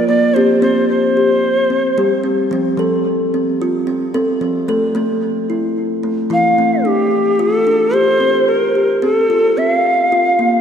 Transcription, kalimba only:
0.09 0.36 A#3 medium
0.36 0.59 C4 medium
0.36 0.63 G4 medium
0.62 0.85 C4 medium
1.17 1.71 G4 medium
1.70 1.98 C4 medium
1.98 2.20 G3 medium
1.98 2.25 G4 medium
2.24 2.47 C4 medium
2.51 2.74 F3 medium
2.51 2.79 C4 medium
2.77 3.01 F3 medium
2.77 3.33 A4 medium
3.34 3.61 C4 medium
3.62 3.88 F4 medium
3.87 4.13 C4 medium
4.14 4.37 C4 medium
4.14 4.41 A4 medium
4.41 4.64 F3 medium
4.41 4.68 C4 medium
4.68 4.91 A3 medium
4.68 4.96 A4 medium
4.95 5.18 A3 medium
4.95 5.50 C4 medium
5.50 6.04 E4 medium
6.03 6.31 A3 medium
6.30 6.53 E3 medium
6.30 6.58 E4 medium
6.58 6.81 A3 medium
6.58 6.85 C4 medium
6.85 7.39 D4 medium
7.39 7.66 F4 medium
7.67 7.94 D4 medium
7.94 8.21 G4 medium
8.20 8.75 C4 medium
8.75 9.02 G4 medium
9.02 9.29 C4 medium
9.30 9.57 F4 medium
9.57 10.11 C4 medium
10.12 10.39 F4 medium
10.39 10.60 A#3 medium

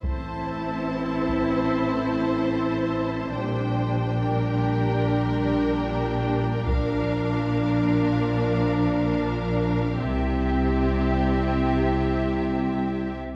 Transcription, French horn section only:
0.03 3.33 E3 soft
0.03 3.32 C4 soft
3.35 6.63 G3 soft
3.35 6.62 D4 soft
6.68 9.84 F3 soft
6.68 9.84 D4 soft
10.01 13.09 G3 soft
10.01 13.08 E4 soft

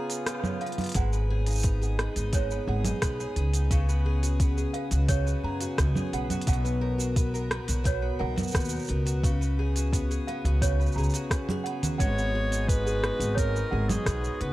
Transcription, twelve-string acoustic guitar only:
0.00 0.95 C#3 loud
0.00 0.61 B3 medium
0.00 0.25 F4 medium
0.00 1.30 G#4 medium
0.27 1.03 F4 medium
0.61 1.13 B3 medium
0.95 2.33 G#2 medium
1.13 1.64 B3 medium
1.30 1.81 G#4 medium
1.47 2.15 D#4 medium
1.64 1.99 B3 medium
1.82 2.68 G#4 medium
2.00 2.51 B3 medium
2.17 2.85 D#4 medium
2.34 3.79 G#2 medium
2.51 3.02 B3 medium
2.68 3.20 G#4 medium
2.86 3.52 D#4 medium
3.03 3.37 B3 medium
3.20 4.05 G#4 medium
3.37 3.88 B3 medium
3.54 3.78 D#4 medium
3.71 5.08 C#3 medium
3.89 4.40 B3 medium
4.06 4.56 G#4 medium
4.23 4.92 F#4 medium
4.40 4.74 B3 medium
4.58 5.43 G#4 medium
4.74 5.26 B3 medium
4.92 5.61 F#4 medium
5.09 6.54 C#3 medium
5.26 5.78 B3 medium
5.44 5.95 G#4 medium
5.61 6.30 F#4 medium
5.79 6.13 B3 medium
5.97 6.55 G#4 medium
6.13 6.64 B3 medium
6.31 6.98 F#4 medium
6.48 7.83 B2 loud
6.64 7.16 B3 medium
6.81 7.33 A#4 medium
6.98 7.67 F#4 medium
7.16 7.51 B3 medium
7.34 8.18 A#4 medium
7.51 8.02 B3 medium
7.68 8.36 F#4 medium
7.84 9.29 B2 medium
8.02 8.52 B3 medium
8.19 8.69 A#4 medium
8.36 9.05 F#4 medium
8.52 8.87 B3 medium
8.70 9.30 A#4 medium
8.88 9.41 B3 medium
9.06 9.62 F#4 medium
9.23 10.61 C#3 medium
9.41 9.92 B3 medium
9.59 10.10 G#4 medium
9.77 10.45 F#4 medium
9.93 10.28 B3 medium
10.11 10.97 G#4 medium
10.28 10.79 B3 medium
10.46 11.15 F#4 medium
10.63 12.07 C#3 medium
10.80 11.32 B3 medium
10.98 11.49 G#4 medium
11.15 11.83 F#4 medium
11.32 11.66 B3 medium
11.50 12.35 G#4 medium
11.66 12.18 B3 medium
11.84 12.38 F#4 medium
12.01 13.38 G#2 medium
12.18 12.69 B3 medium
12.35 12.86 G#4 medium
12.52 13.20 D#4 medium
12.70 13.04 B3 medium
12.86 13.72 G#4 medium
13.04 13.55 B3 medium
13.22 13.89 D#4 medium
13.39 14.52 G#2 medium
13.56 14.07 B3 medium
13.73 14.24 G#4 medium
13.90 14.52 D#4 medium
14.07 14.41 B3 medium
14.24 14.52 G#4 medium
14.41 14.52 B3 medium

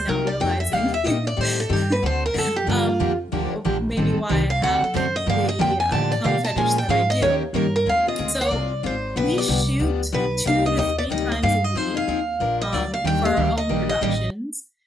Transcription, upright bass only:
0.08 0.39 C2 medium
0.41 0.72 F2 medium
0.73 1.04 D#2 medium
1.05 1.37 A#2 medium
1.38 1.69 A2 medium
1.70 2.02 G2 medium
2.02 2.34 D2 medium
2.35 2.66 F#2 medium
2.67 2.99 G2 medium
3.00 3.32 F2 medium
3.32 3.51 D2 medium
3.52 muted upright bass stroke soft
3.65 3.96 A#1 medium
3.97 4.16 A1 medium
4.17 muted upright bass stroke soft
4.30 4.61 C2 medium
4.62 4.80 D2 medium
4.81 muted upright bass stroke soft
4.95 5.26 F#2 medium
5.27 5.58 G2 medium
5.59 5.91 F2 loud
5.91 6.23 A2 medium
6.24 6.55 B2 medium
6.56 6.88 A#2 medium
6.88 7.20 G#2 loud
7.21 7.53 D#2 medium
7.53 7.85 G2 medium
7.86 8.17 D#2 medium
8.19 8.50 D2 medium
8.51 8.82 C2 medium
8.84 9.15 G#1 medium
9.16 9.47 B1 medium
9.48 9.80 C2 medium
9.80 10.12 D2 medium
10.13 10.44 B1 medium
10.45 10.77 C2 medium
10.78 11.09 D#2 medium
11.11 11.42 D2 medium
11.43 11.74 G2 medium
11.75 12.06 F2 medium
12.08 12.39 D#2 medium
12.40 12.71 A#1 medium
12.73 13.04 D2 medium
13.04 13.36 D#2 medium
13.37 13.68 D2 medium
13.70 14.01 A#1 medium
14.01 14.30 A1 medium

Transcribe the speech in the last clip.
now realizing. um, maybe why I have the uh, cum fetish that I do. So we shoot two to three times a week um, for our own productions,